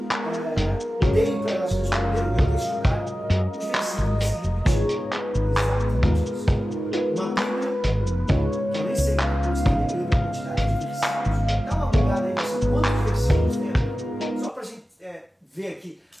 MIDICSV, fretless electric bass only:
0, 0, Header, 1, 2, 480
1, 0, Start_track
1, 0, Tempo, 909091
1, 541, Time_signature, 4, 2, 24, 8
1, 7651, End_track
2, 0, Start_track
2, 0, Title_t, "Fretless electric bass"
2, 0, Program_c, 0, 35
2, 299, Note_on_c, 0, 30, 97
2, 387, Note_off_c, 0, 30, 0
2, 539, Note_on_c, 0, 30, 99
2, 627, Note_off_c, 0, 30, 0
2, 900, Note_on_c, 0, 30, 80
2, 1260, Note_off_c, 0, 30, 0
2, 1260, Note_on_c, 0, 37, 84
2, 1347, Note_off_c, 0, 37, 0
2, 1740, Note_on_c, 0, 42, 104
2, 1828, Note_off_c, 0, 42, 0
2, 2101, Note_on_c, 0, 32, 102
2, 2272, Note_off_c, 0, 32, 0
2, 2342, Note_on_c, 0, 29, 82
2, 2427, Note_off_c, 0, 29, 0
2, 2460, Note_on_c, 0, 32, 95
2, 2547, Note_off_c, 0, 32, 0
2, 2820, Note_on_c, 0, 32, 84
2, 3181, Note_off_c, 0, 32, 0
2, 3181, Note_on_c, 0, 39, 82
2, 3268, Note_off_c, 0, 39, 0
2, 4139, Note_on_c, 0, 32, 100
2, 4260, Note_off_c, 0, 32, 0
2, 4260, Note_on_c, 0, 29, 85
2, 4346, Note_off_c, 0, 29, 0
2, 4382, Note_on_c, 0, 37, 92
2, 4468, Note_off_c, 0, 37, 0
2, 4740, Note_on_c, 0, 37, 80
2, 5100, Note_on_c, 0, 32, 81
2, 5108, Note_off_c, 0, 37, 0
2, 5187, Note_off_c, 0, 32, 0
2, 5581, Note_on_c, 0, 32, 100
2, 5668, Note_off_c, 0, 32, 0
2, 5942, Note_on_c, 0, 32, 97
2, 6113, Note_off_c, 0, 32, 0
2, 6181, Note_on_c, 0, 29, 81
2, 6266, Note_off_c, 0, 29, 0
2, 6303, Note_on_c, 0, 32, 97
2, 6389, Note_off_c, 0, 32, 0
2, 6662, Note_on_c, 0, 32, 83
2, 7020, Note_off_c, 0, 32, 0
2, 7020, Note_on_c, 0, 39, 85
2, 7108, Note_off_c, 0, 39, 0
2, 7651, End_track
0, 0, End_of_file